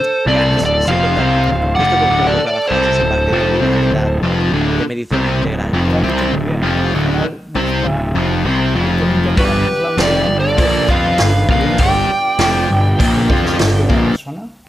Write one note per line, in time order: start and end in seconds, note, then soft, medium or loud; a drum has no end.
0.00 0.24 A4 medium
0.00 0.28 C5 medium
0.26 0.56 C2 medium
0.26 0.58 C3 medium
0.26 0.58 C4 loud
0.26 0.63 A4 medium
0.26 0.65 D5 medium
0.56 0.86 D1 medium
0.56 0.83 D2 medium
0.64 0.85 A4 medium
0.64 0.86 D5 medium
0.85 1.17 F1 medium
0.85 1.18 F2 medium
0.85 1.19 F3 medium
0.85 1.75 C5 medium
0.85 1.83 F5 medium
1.18 1.47 C2 medium
1.18 1.49 C3 medium
1.18 1.49 C4 medium
1.48 1.77 D1 medium
1.48 1.74 D2 medium
1.75 2.08 F1 medium
1.75 2.09 F2 medium
1.75 2.25 D5 medium
1.75 2.30 F#5 loud
1.80 2.10 F3 loud
2.10 2.39 D1 medium
2.10 2.40 D2 medium
2.10 2.40 D3 loud
2.27 2.46 A4 medium
2.27 2.46 D5 medium
2.41 muted picked electric bass stroke soft
2.41 muted overdriven electric guitar stroke medium
2.47 2.65 A4 medium
2.47 2.70 D5 medium
2.66 4.17 A4 medium
2.66 4.17 C5 medium
2.71 2.99 C2 medium
2.71 3.01 C3 medium
2.71 3.01 C4 loud
3.00 3.29 D1 medium
3.00 3.26 D2 medium
3.31 3.60 F1 loud
3.31 3.60 F2 medium
3.31 3.61 F3 medium
3.61 3.90 C2 medium
3.61 3.91 C3 medium
3.61 3.92 C4 medium
3.91 4.20 D1 medium
3.91 4.17 D2 medium
4.22 4.51 F1 medium
4.22 4.52 F2 medium
4.22 4.53 F3 loud
4.52 4.81 D1 medium
4.52 4.82 D2 medium
4.52 4.83 D3 loud
4.82 muted picked electric bass stroke soft
4.82 muted overdriven electric guitar stroke medium
5.11 5.41 C2 medium
5.11 5.43 C3 medium
5.11 5.43 C4 medium
5.42 5.72 D1 medium
5.42 5.68 D2 medium
5.73 6.02 F1 medium
5.73 6.03 F2 medium
5.73 6.03 F3 medium
6.03 6.32 C2 medium
6.03 6.33 C3 medium
6.03 6.34 C4 medium
6.33 6.62 D1 medium
6.33 6.58 D2 medium
6.63 6.92 F1 medium
6.63 6.94 F2 medium
6.63 6.94 F3 loud
6.94 7.23 D1 medium
6.94 7.24 D2 medium
6.94 7.25 D3 medium
7.25 muted picked electric bass stroke soft
7.25 muted overdriven electric guitar stroke medium
7.55 7.84 C2 medium
7.55 7.84 C3 medium
7.55 7.85 C4 loud
7.85 8.14 D1 medium
7.85 8.10 D2 medium
8.15 8.44 F1 loud
8.15 8.45 F2 medium
8.15 8.46 F3 medium
8.45 8.74 C2 medium
8.45 8.75 C3 medium
8.45 8.76 C4 medium
8.75 9.33 F1 medium
8.75 9.36 F2 medium
8.75 9.36 F3 medium
9.36 9.66 G1 medium
9.36 9.66 G2 medium
9.36 9.67 G3 medium
9.36 9.95 G4 medium
9.36 10.01 B4 medium
9.36 kick loud
9.36 open hi-hat soft
9.40 11.79 B3 medium
9.40 11.79 D4 medium
9.40 11.79 F4 medium
9.40 11.79 G4 medium
9.67 muted picked electric bass stroke soft
9.67 muted overdriven electric guitar stroke soft
9.97 10.26 F1 medium
9.97 10.27 F2 medium
9.97 10.28 F3 medium
9.97 10.36 G4 medium
9.97 10.39 D5 medium
9.97 snare loud
9.97 open hi-hat soft
10.27 10.56 G1 medium
10.27 10.52 G2 medium
10.40 10.86 A4 medium
10.40 10.91 D5 medium
10.57 10.87 A#1 medium
10.57 10.87 A#2 medium
10.57 10.88 A#3 loud
10.57 kick loud
10.57 open hi-hat medium
10.88 11.17 F2 medium
10.88 11.18 F3 medium
10.88 11.19 F4 loud
10.88 11.47 B4 medium
10.88 11.46 F5 medium
10.88 kick medium
11.18 11.47 G1 medium
11.18 11.43 G2 medium
11.18 snare loud
11.18 open hi-hat soft
11.49 11.77 A#1 loud
11.49 11.78 A#2 medium
11.49 11.79 A#3 loud
11.49 11.79 B4 medium
11.49 11.80 F5 loud
11.49 kick loud
11.78 12.08 G1 medium
11.78 12.09 G2 medium
11.78 12.10 G3 medium
11.78 14.17 B3 medium
11.78 14.17 D4 medium
11.78 13.88 D5 medium
11.78 13.87 G5 loud
11.78 kick loud
11.78 open hi-hat soft
11.82 14.17 G3 medium
11.82 14.17 F4 medium
12.09 muted picked electric bass stroke soft
12.09 muted overdriven electric guitar stroke medium
12.39 12.68 F1 medium
12.39 12.69 F2 medium
12.39 12.69 F3 loud
12.39 snare loud
12.39 open hi-hat medium
12.69 12.98 G1 medium
12.69 12.94 G2 medium
12.99 13.28 A#1 medium
12.99 13.29 A#2 medium
12.99 13.29 A#3 medium
12.99 kick loud
12.99 open hi-hat medium
13.29 13.58 F2 medium
13.29 13.59 F3 medium
13.29 13.60 F4 medium
13.29 kick loud
13.46 snare soft
13.59 13.88 G1 medium
13.59 13.84 G2 medium
13.59 snare loud
13.59 open hi-hat medium
13.89 14.17 A#1 medium
13.89 14.17 A#2 medium
13.89 14.17 A#3 loud
13.89 kick medium